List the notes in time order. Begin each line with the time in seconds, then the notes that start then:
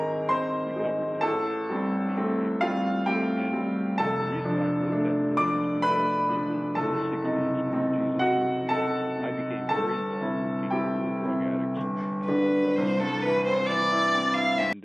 Already playing: G#1 G#3 C4 D#4 G#4 A#4 G#5 A#5
0.29 C4 D#4 C5 C6
0.76 G#3 D#4
1.21 A1 A4 A5
1.70 G3 C4
2.17 A3 C4
2.61 G3 C4 F4 F5
3.06 A3 C4 G4 G5
3.53 G3 C4
3.98 F1 A4 A5
4.45 F3 D4
4.92 A3 D4
5.37 F3 D4 D5 D6
5.82 A3 D4 B4 B5
6.29 F3 D4
6.75 F#1 A4 A5
7.24 C3 D#4
7.73 C4 D#4
8.19 C3 D#4 F#4 F#5
8.69 C4 D#4 A4 A5
9.19 C3 D#4
9.69 G1 A4 A5
10.21 C3 E4
10.70 C4 E4 G4 G5
11.25 C3 E4
11.76 G1
12.26 D3 D4 B4
12.76 C2 C5
13.00 G2 A4
13.22 E3 B4
13.46 C4 C5
13.66 E3 D5
13.92 E4
14.14 C4
14.34 E4 F5
14.58 C4 E5